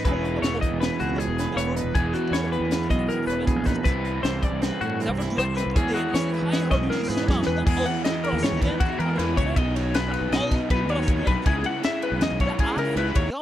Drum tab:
CC |------------------------------|------------------------------|------------------------------|------------------------------|
RD |------------------------------|------------------------------|------------------------------|------------------------------|
HH |x--x--x--x--x--x--x--x--x--x--|x--x--x--x--x--x--x--x--x--x--|x--x--x--x--x--x--x--x--x--x--|x--x--x--x--x--x--------------|
SD |------o-----o--------o--------|------o-----o--------------o--|------o-----o--------o--------|------o-----o--o--o---o-o-o---|
BD |o--------o--------------------|o--------------o--------o--o--|o--------o--------------------|o--------------o--------o-----|

CC |x-----------------------------|------------------------------|------------------------------|
RD |---x--x--x--x--x--x--x--x--x--|x--x--x--x--x--x--x--x--x--x--|x--x--x--x--x--x--x--x--x--x--|
HH |------------------------------|------------------------------|------------------------------|
SD |------o-----o--o--------o-----|---o--o--o--o--o--------------|------o-----o-----------------|
BD |o--------------o--o--------o--|o--------------o--o-----o--o--|o--------------o--o--------o--|